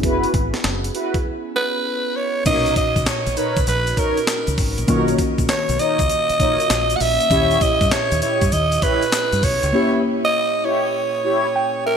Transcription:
Already playing: F#1 B3 C#4 E4 G#4
0.03 E4 F#4 B4, kick, closed hi-hat
0.23 closed hi-hat
0.34 G#1, kick, closed hi-hat
0.54 snare, closed hi-hat
0.64 F#1, snare, clap, closed hi-hat
0.84 closed hi-hat
0.94 E4 F#4 B4, closed hi-hat
1.14 kick, closed hi-hat
1.56 B4
2.16 C#5
2.45 B1 A#2 C#4 D#4 E4 A#4 C#5 D#5, kick, closed hi-hat, crash, shaker
2.54 F#4
2.66 closed hi-hat, shaker
2.76 D#5, kick, closed hi-hat, shaker
2.96 C#2, kick, closed hi-hat, shaker
3.06 C#5, snare, clap, closed hi-hat, shaker
3.27 A#1, closed hi-hat, shaker
3.36 D#4 A#4 B4 C#5, closed hi-hat, shaker
3.57 C#2, kick, closed hi-hat, shaker
3.67 A#1 B4, closed hi-hat, shaker
3.87 closed hi-hat, shaker
3.97 D#4 A#4 C#5, kick, closed hi-hat, shaker
4.17 closed hi-hat, shaker
4.27 snare, clap, closed hi-hat, shaker
4.47 C#2, closed hi-hat, shaker
4.58 G#1, kick, open hi-hat, shaker
4.78 A#1, closed hi-hat, shaker
4.87 B1 D#3 A#3 C#4 D#4 F4 A#4 C#5, kick, closed hi-hat, shaker
4.96 F#4
5.08 closed hi-hat, shaker
5.19 kick, closed hi-hat, shaker
5.38 A#1, kick, closed hi-hat, shaker
5.49 C#5, snare, clap, closed hi-hat, shaker
5.69 B1, closed hi-hat, shaker
5.79 D#4 A#4 C#5 D#5, closed hi-hat, shaker
5.99 C#2, kick, closed hi-hat, shaker
6.10 closed hi-hat, shaker
6.29 muted fingered electric bass stroke, closed hi-hat, shaker
6.39 A#1 D#4 A#4 C#5, kick, closed hi-hat, shaker
6.60 closed hi-hat, shaker
6.70 A#1, snare, clap, closed hi-hat, shaker
6.90 closed hi-hat, shaker
6.96 F#5
7.00 A#1 E5, open hi-hat, shaker
7.20 closed hi-hat, shaker
7.30 D#2 A#2 C#4 E4 G4 C#5, kick, closed hi-hat, shaker
7.51 closed hi-hat, shaker
7.61 D#5, kick, closed hi-hat, shaker
7.81 G2, kick, closed hi-hat, shaker
7.91 C#5, snare, clap, closed hi-hat, shaker
8.12 D#2, closed hi-hat, shaker
8.22 E4 G4 C#5, closed hi-hat, shaker
8.41 G2, kick, closed hi-hat, shaker
8.52 D#2 D#5, closed hi-hat, shaker
8.72 closed hi-hat, shaker
8.82 E4 G4 B4 C#5, kick, closed hi-hat, shaker
9.02 closed hi-hat, shaker
9.12 snare, clap, closed hi-hat, shaker
9.32 G2, closed hi-hat, shaker
9.43 B1 C#5, kick, open hi-hat, shaker
9.63 C#2, closed hi-hat, shaker
9.73 A#3 C#4 E4 G4 C#5
10.25 D#5
10.64 E4 G4 C#5
11.24 E4 G4 C#5
11.56 G5
11.86 A#4 E5

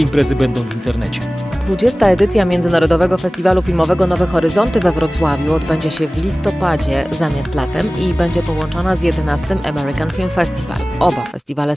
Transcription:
Already playing: B1 F#3 A3 B3 C#4 D4 A4
0.03 high conga, low conga, shaker
0.21 F#4, kick, shaker
0.36 B1 F#3 A3 C#4 D4, shaker
0.53 E4, high conga, shaker
0.71 finger snap, shaker
0.87 kick, shaker
1.01 B1 F#3 A3 C#4 D4, high conga, shaker
1.20 D4, low conga, shaker
1.38 shaker
1.51 B1 F#3 A3 D4 C#5, kick, high conga, low woodblock, shaker
1.71 shaker
1.85 low conga, shaker
2.01 A1 F#3 A3 C#4 D4, high conga, shaker
2.18 F#4, finger snap, kick, shaker
2.36 shaker
2.49 B1 F#3 A3 C#4 D4, shaker
2.68 high conga, low conga, shaker
2.84 kick, shaker
2.98 B1 F#3 A3 C#4 D4, shaker
3.18 high conga, shaker
3.34 finger snap, shaker
3.50 kick, shaker
3.65 D2 F3 A3 C4 E4, high conga, shaker
3.82 D3 F3 C4 E5, shaker
4.01 shaker
4.14 D2 F3 A3 C4 F4 E5, kick, high conga, low woodblock, shaker
4.34 shaker
4.49 low conga, shaker
4.64 C2 F3 A3 C4 E4, high conga, shaker
4.82 A4, finger snap, kick, shaker
5.00 shaker
5.13 D2 F3 A3 C4 E4, shaker
5.31 high conga, low conga, shaker
5.48 F4, kick, shaker
5.63 D2 F3 A3 C4 F4, shaker
5.80 E4, high conga, shaker
5.97 finger snap, shaker
6.14 kick, shaker
6.29 D2 F3 A3 C4 D4 E4, high conga, shaker
6.46 D4, low conga, shaker
6.64 shaker
6.77 C#2 E3 G#3 B3 D#4, kick, high conga, low woodblock, shaker
6.97 shaker
7.12 low conga, shaker
7.27 B1 E3 G#3 B3 D#4, high conga, shaker
7.45 F#4, finger snap, kick, shaker
7.62 low woodblock, shaker
7.77 C#2 E3 G#3 B3 D#4, shaker
7.95 high conga, low conga, shaker
8.11 kick, shaker
8.26 G#1 E3 G#3 B3 E4, shaker
8.44 high conga, shaker
8.60 E3 G#3 B3 D#4, finger snap, shaker
8.77 kick, shaker
8.93 C#2, high conga, shaker
9.09 E3 G#3 B3 D#4, shaker
9.29 shaker
9.42 B1 F#3 A3 C#4 D4, kick, high conga, low woodblock, shaker
9.47 A4
9.62 shaker
9.76 low conga, shaker
9.92 A1 F#3 A3 C#4 D4, high conga, shaker
10.09 C#5, finger snap, kick, shaker
10.28 shaker
10.41 B1 F#3 A3 C#4 D4, shaker
10.57 high conga, low conga, shaker
10.63 B4
10.75 A4, kick, shaker
10.91 B1 F#3 A3 C#4 D4, shaker
11.08 G#4, high conga, shaker
11.26 finger snap, shaker

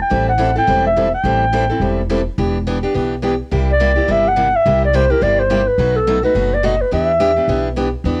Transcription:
0.01 G5
0.10 A1 E3 G3 C4 E4 A4
0.29 F#5
0.38 E3 G3 C4 E4 A4
0.55 C4 E4 A4 G5
0.67 E1 E3 G3 C4 E4 A4
0.86 E5
0.96 E3 G3 C4 E4 A4
1.14 G5
1.24 A1 E3 G3 C4 E4 A4
1.53 E3 G3 C4 E4 A4
1.70 C4 E4 A4
1.80 E1 E3 G3 C4 E4 A4
2.10 E3 G3 C4 E4 A4
2.38 E1 E3 B3 D4 G4
2.67 E3 B3 D4 G4
2.83 B3 D4 G4
2.94 B1 E3 B3 D4 G4
3.22 E3 B3 D4 G4
3.51 C2 C3 G3 A#3 E4 G4
3.72 D5
3.80 C3 G3 A#3 E4 G4
3.96 A#3 E4 G4
4.08 G1 C3 G3 A#3 E4 G4 E5
4.28 F#5
4.36 C3 G3 A#3 E4 G4
4.56 E5
4.66 C2 C3 G3 A#3 E4 G4
4.85 D5
4.93 C3 G3 A#3 E4 G4 C5
5.10 A#3 E4 G4 A#4
5.21 G1 C3 G3 A#3 E4 G4 D5
5.39 C5
5.50 C3 G3 A#3 E4 G4
5.67 B4
5.78 B1 B2 F#3 A3 D#4 F#4
5.96 A4
6.07 B2 F#3 A3 D#4 F#4
6.23 A3 D#4 F#4 B4
6.35 F#1 B2 F#3 A3 D#4 F#4
6.54 D5
6.63 B2 F#3 A3 D#4 F#4 D#5
6.81 B4
6.91 E2 E3 B3 D4 G4 E5
7.20 E3 B3 D4 G4
7.36 B3 D4 G4
7.48 B1 E3 B3 D4 G4
7.76 E3 B3 D4 G4
8.04 E2 E3 B3 D4 G4

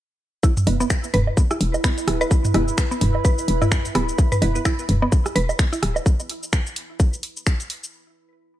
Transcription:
0.43 E4, kick, cabasa
0.57 mid tom, cabasa
0.67 E1 B3 E4 B4, open hi-hat, low woodblock
0.74 B4
0.80 B3 E4 B4, cabasa
0.90 finger snap, kick, cabasa
1.04 cabasa
1.14 E1 B4, mid tom, open hi-hat
1.27 low woodblock
1.37 kick, cabasa
1.44 B5
1.51 E4, cross-stick, cabasa
1.61 E1, open hi-hat
1.74 cabasa, low woodblock
1.84 B3, finger snap, kick, cabasa
1.98 open hi-hat, cabasa
2.08 D1, cross-stick, open hi-hat
2.21 B4, cabasa, low woodblock
2.31 kick, cabasa
2.45 mid tom, cabasa
2.54 E1 B3 E4 B4, cross-stick, open hi-hat, low woodblock
2.68 cabasa
2.78 finger snap, kick, cabasa
2.91 B3, cabasa
3.01 E1, mid tom, open hi-hat
3.15 low woodblock
3.25 B4, kick, cabasa
3.38 cabasa
3.48 E1, open hi-hat
3.62 E4, mid tom, cabasa, low woodblock
3.72 finger snap, kick, cabasa
3.85 open hi-hat, cabasa
3.95 D1 B3, cross-stick, open hi-hat
4.09 cabasa
4.18 kick, cabasa
4.32 B4, mid tom, cabasa
4.42 E1 B3 E4 B4, open hi-hat, low woodblock
4.55 B3 E4 B4, cabasa
4.65 E4, finger snap, kick, cabasa
4.79 cabasa
4.89 E1, mid tom, open hi-hat
5.02 B3, low woodblock
5.12 kick, cabasa
5.26 cross-stick, cabasa
5.36 E1 B4, open hi-hat
5.49 cabasa, low woodblock
5.59 finger snap, kick, cabasa
5.73 E4, open hi-hat, cabasa
5.83 D1, cross-stick, open hi-hat
5.96 cabasa, low woodblock
6.06 kick, cabasa
6.20 cabasa
6.30 open hi-hat
6.43 cabasa
6.53 finger snap, kick, cabasa
6.66 cabasa
6.76 open hi-hat
7.00 kick, cabasa
7.13 cabasa
7.23 open hi-hat
7.37 cabasa
7.47 finger snap, kick, cabasa
7.60 open hi-hat, cabasa
7.70 open hi-hat
7.84 cabasa

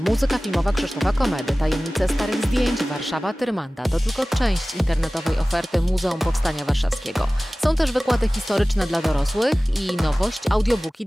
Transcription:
0.07 kick, snare
0.21 closed hi-hat
0.31 snare, open hi-hat
0.44 closed hi-hat
0.54 kick, snare
0.68 closed hi-hat
0.78 snare, open hi-hat
0.91 closed hi-hat
1.02 kick, snare
1.15 closed hi-hat
1.25 snare, open hi-hat
1.39 closed hi-hat
1.49 kick, snare
1.73 snare, open hi-hat
1.86 closed hi-hat
1.96 kick, snare
2.10 snare, closed hi-hat
2.20 snare, open hi-hat
2.33 snare, closed hi-hat
2.43 kick, snare
2.57 snare, closed hi-hat
2.67 snare, open hi-hat
2.80 snare, closed hi-hat
3.85 kick, crash, ride, tambourine, shaker
3.99 closed hi-hat, shaker
4.09 open hi-hat, ride, tambourine, shaker
4.22 cross-stick, snare, closed hi-hat, shaker
4.32 kick, snare, clap, tambourine, shaker
4.46 closed hi-hat, shaker
4.55 open hi-hat, ride, shaker
4.70 closed hi-hat, shaker
4.79 kick, ride, tambourine, shaker
4.93 closed hi-hat, shaker
5.03 cross-stick, open hi-hat, ride, tambourine, shaker
5.17 snare, closed hi-hat, shaker
5.27 kick, snare, clap, tambourine, shaker
5.40 snare, closed hi-hat, shaker
5.51 open hi-hat, ride, tambourine, shaker
5.64 closed hi-hat, shaker
5.74 kick, ride, tambourine, shaker
5.88 closed hi-hat, shaker
5.98 open hi-hat, ride, tambourine, shaker
6.11 cross-stick, closed hi-hat, shaker
6.21 kick, snare, clap, ride, tambourine, shaker
6.35 clap, closed hi-hat, shaker
6.45 open hi-hat, ride, tambourine, shaker
6.59 closed hi-hat, shaker
6.69 kick, ride, tambourine, shaker
6.82 closed hi-hat, shaker
6.92 cross-stick, open hi-hat, ride, tambourine, shaker
7.06 closed hi-hat, shaker
7.16 kick, snare, clap, ride, tambourine, shaker
7.29 closed hi-hat, shaker
7.40 open hi-hat, ride, tambourine, shaker
7.53 closed hi-hat, shaker
7.63 kick, ride, tambourine, shaker
7.77 closed hi-hat, shaker
7.87 open hi-hat, ride, tambourine, shaker
8.00 cross-stick, snare, closed hi-hat, shaker
8.10 kick, snare, clap, ride, tambourine, shaker
8.24 closed hi-hat, shaker
8.34 open hi-hat, ride, shaker
8.47 closed hi-hat, shaker
8.58 kick, ride, tambourine, shaker
8.71 closed hi-hat, shaker
8.81 cross-stick, open hi-hat, ride, tambourine, shaker
8.94 snare, closed hi-hat, shaker
9.04 kick, snare, clap, ride, tambourine, shaker
9.18 snare, closed hi-hat, shaker
9.29 open hi-hat, ride, tambourine, shaker
9.42 closed hi-hat, shaker
9.52 kick, ride, tambourine, shaker
9.66 closed hi-hat, shaker
9.76 open hi-hat, ride, tambourine, shaker
9.89 cross-stick, closed hi-hat, shaker
9.99 kick, snare, clap, ride, tambourine, shaker
10.12 clap, closed hi-hat, shaker
10.23 open hi-hat, ride, tambourine, shaker
10.36 closed hi-hat, shaker
10.46 kick, ride, tambourine, shaker
10.60 closed hi-hat, shaker
10.70 cross-stick, snare, open hi-hat, ride, tambourine, shaker
10.84 closed hi-hat, shaker

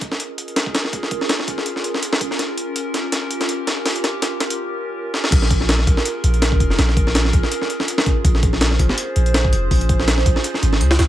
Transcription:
Already playing: C#4 F4 G#4 A#4
0.01 kick, closed hi-hat
0.12 snare
0.20 closed hi-hat
0.38 closed hi-hat
0.48 closed hi-hat
0.56 snare, closed hi-hat
0.66 kick
0.75 snare, closed hi-hat
0.85 snare
0.93 kick, closed hi-hat
1.03 snare
1.11 kick, closed hi-hat
1.21 snare
1.29 snare, closed hi-hat
1.39 snare
1.48 kick, closed hi-hat
1.58 snare
1.66 closed hi-hat
1.76 snare
1.84 closed hi-hat
1.94 snare
2.03 closed hi-hat
2.13 snare
2.21 kick, closed hi-hat
2.31 snare
2.39 G4, snare, closed hi-hat
2.58 closed hi-hat
2.76 closed hi-hat
2.94 snare, closed hi-hat
3.12 snare, closed hi-hat
3.31 closed hi-hat
3.41 snare, closed hi-hat
3.49 closed hi-hat
3.67 snare, closed hi-hat
3.86 snare, open hi-hat
3.96 closed hi-hat
4.04 snare, closed hi-hat
4.22 snare, closed hi-hat
4.40 snare, closed hi-hat
4.50 closed hi-hat
5.14 snare
5.24 snare
5.32 A#1 C#4 F4 G#4 A#4, kick, closed hi-hat, crash
5.42 snare
5.51 kick, closed hi-hat
5.61 snare
5.69 snare, closed hi-hat
5.79 snare
5.87 A#1, kick, closed hi-hat
5.97 snare
6.05 closed hi-hat
6.24 A#1, closed hi-hat
6.34 closed hi-hat
6.42 snare, closed hi-hat
6.52 kick
6.60 F1, kick, closed hi-hat
6.70 snare
6.79 A#1, snare, closed hi-hat
6.89 snare
6.97 kick, closed hi-hat
7.07 snare
7.15 snare, closed hi-hat
7.25 snare
7.33 A#1, kick, closed hi-hat
7.43 snare
7.52 closed hi-hat
7.62 snare
7.70 closed hi-hat
7.80 snare
7.88 closed hi-hat
7.98 snare
8.06 kick, closed hi-hat
8.25 A#1 C5, kick, closed hi-hat
8.35 snare
8.43 kick, closed hi-hat
8.53 snare
8.61 snare, closed hi-hat
8.71 snare
8.79 A#1, kick, closed hi-hat
8.89 snare
8.98 closed hi-hat
9.16 A#1, closed hi-hat
9.26 closed hi-hat
9.34 snare, closed hi-hat
9.44 kick
9.53 F1, closed hi-hat
9.71 A#1, kick, open hi-hat
9.81 closed hi-hat
9.89 kick, closed hi-hat
9.99 snare
10.08 snare, closed hi-hat
10.18 snare
10.26 A#1, kick, closed hi-hat
10.36 snare
10.44 closed hi-hat
10.54 snare
10.63 G#1, closed hi-hat
10.73 snare
10.81 C#2, closed hi-hat
10.91 snare
10.99 C#2, snare, closed hi-hat

